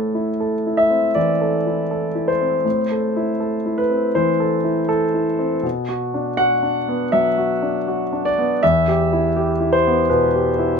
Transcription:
grand piano
Already playing: A2 A4
0.15 E4
0.40 A4
0.67 E4
0.77 E5
0.90 C4
1.15 E3 D5
1.41 A4
1.67 E4
1.91 A4
2.15 E4
2.28 C5
2.41 C4
2.65 A2
2.91 A4
3.16 E4
3.40 A4
3.66 E4
3.78 B4
3.90 C4
4.15 E3 C5
4.40 A4
4.64 E4
4.89 A4
5.14 E4
5.39 C4
5.63 B2
5.89 F#4
6.14 D4
6.37 F#4 F#5
6.63 D4
6.88 B3
7.12 F#3 E5
7.38 F#4
7.62 D4
7.88 F#4
8.13 D4
8.25 D5
8.38 B3
8.63 E2 E5
8.88 G4
9.13 E4
9.37 G4
9.61 E4
9.73 C5
9.87 B3
10.09 B2 B4
10.34 G4
10.59 E4

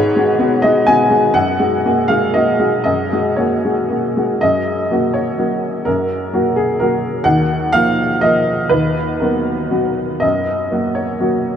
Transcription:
upright piano
Already playing: G#2 C#5
0.16 G#3 F#4
0.39 B3 F#4
0.62 G#3 F#4 D#5
0.87 B3 F#4 G#5
1.10 G#3 F#4
1.34 F#2 F#5
1.60 G#3 F#4
1.85 A#3 F#4
2.08 G#3 F#4 F5
2.34 A#3 F#4 D#5
2.60 G#3 F#4
2.84 F#2 D#5
3.13 G#3 F#4
3.36 A#3 F#4 C#5
3.65 G#3 F#4
3.90 A#3 F#4
4.17 G#3 F#4
4.41 F#2 D#5
4.91 F#3 A#3 F#4
5.14 C#5
5.38 F#3 A#3 F#4
5.85 F#2 A#4
6.33 F#3 A#3 F#4
6.56 G#4
6.80 F#3 A#3 F#4 A#4
7.24 D#2 F#5
7.73 F3 A#3 A#4 F5
8.21 F3 A#3 A#4 D#5
8.69 D#2 B4
9.20 F#3 B3 F#4 A#4
9.70 F#3 B3 F#4
10.20 F#2 D#5
10.72 F#3 A#3 F#4
10.95 C#5
11.20 F#3 A#3 F#4

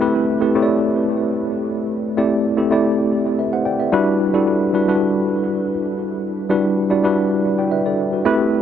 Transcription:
tine electric piano
Already playing: B4
0.00 A3 C4 E4 G4 B4
0.41 A3 C4 E4 G4 B4
0.55 A3 C4 E4 G4 C#5
0.62 D5
2.17 A3 C4 E4 G4 D5
2.57 A3 C4 E4 G4 A4
2.71 A3 C4 E4 G4 D5
3.39 B4 E5
3.53 C5 F#5
3.65 D5 G5
3.80 B4 E5
3.92 G3 D4 E4 F#4 B4
4.33 G3 D4 E4 F#4 A4
4.74 G3 D4 E4 F#4 B4
4.88 G3 D4 E4 F#4 B4
6.50 G3 D4 E4 F#4 B4
6.90 G3 D4 E4 F#4 D5
7.04 G3 D4 E4 F#4 B4
7.59 D5 G5
7.72 B4 E5
7.86 A4 D5
8.13 F#4 B4
8.25 A3 C4 E4 G4 B4

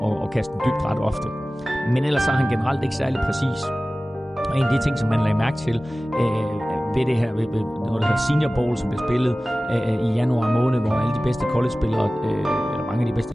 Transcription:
grand piano
Already playing: D2 G3 A#3 D4 D5 A#5 D6
0.10 G4
0.36 A#4
0.59 D2 C5 A5 C6
0.89 F#3
1.13 A3 D5 D6
1.42 D4
1.66 F#4 A5 A6
1.95 A4
2.17 G1 G2 G5 D6 G6
2.45 G3
2.70 A#3
2.94 D4
3.15 G4 F5 F6
3.42 A#4
3.63 G4 D#5 D#6
3.90 A#4
4.15 G4
4.37 D4 D5 D6
4.61 A#3 F5 F6
4.89 D3
5.11 D#2 D#5 A#5 D#6
5.40 G3
5.65 A#3
5.90 D#4
6.12 G4 C5 C6
6.39 D#4
6.60 A#3 A#4 G5 A#5
6.87 D#4
7.11 G4
7.34 D#4
7.57 A#3
7.81 A#2
8.02 C2 F5 C6 F6
8.29 A3
8.54 C4
8.77 D#4
8.98 A4 D#5 D#6
9.25 C5
9.46 A4 F5 F6
9.73 C5
9.97 A4
10.21 D#4
10.42 C4 D#5 D#6
10.70 C3
10.91 D2 D5 A5 D6
11.18 F#3
11.40 C4 C5 C6
11.69 D#4
11.93 F#4 A4 A5
12.23 D#4
12.45 C4 D5 A5 D6
12.76 D#4
13.02 F#4
13.29 D#4

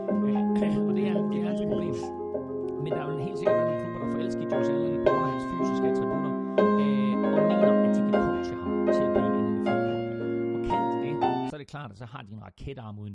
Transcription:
upright piano
Already playing: C3 G3 F#4 G4 C5 E5 G5
0.08 G#2 C5
0.21 G#4
0.35 G#5
0.48 G#4
0.61 D#3 C5
0.75 G#4
0.88 F#4
1.00 G#4
1.15 C5
1.29 G#4
1.44 D#5
1.58 G#4
1.71 F2 C5
1.86 G#4
2.03 G#5
2.18 G#4
2.33 C3 C5
2.48 G#4
2.63 F#4
2.77 G#4
2.91 C5 F5
3.06 G#4
3.20 F5
3.33 G#4
3.46 A#2 C5 D#5
4.02 A#3 C#4 F4
4.52 A#3 C#4 F4 A#4 C#5
5.06 C3 G4 C5
5.59 G3 C4 E4
5.82 E4 G4
6.09 G3 C4 E4
6.58 G#2 G#4 C5
7.12 G#3 C4 D#4
7.23 A#4 C#5
7.36 C5 D#5
7.49 C#5 F5
7.61 G#3 C4 D#4 C5 D#5
8.13 F2 C5 F5
8.66 G#3 C4 F4
8.87 C5 D#5
9.15 G#3 C4 F4 C5 F5
9.66 A#2 C#5 F5
10.20 A#3 C#4 F4
10.70 A#3 C#4 F4 F5 A#5
11.21 C3 F#5 A5

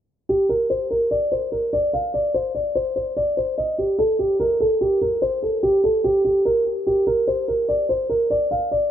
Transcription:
grand piano
0.29 G4
0.49 A#4
0.70 C5
0.91 A#4
1.11 D5
1.32 C5
1.52 A#4
1.73 D5
1.93 F5
2.14 D5
2.34 C5
2.55 D5
2.75 C5
2.96 C5
3.17 D5
3.37 C5
3.58 D#5
3.78 G4
3.99 A4
4.19 G4
4.40 A#4
4.60 A4
4.81 G4
5.02 A#4
5.22 C5
5.42 A4
5.63 G4
5.84 A4
6.04 G4
6.45 A#4
6.87 G4
7.07 A#4
7.28 C5
7.48 A#4
7.69 D5
7.89 C5
8.09 A#4
8.30 D5
8.51 F5
8.71 D5

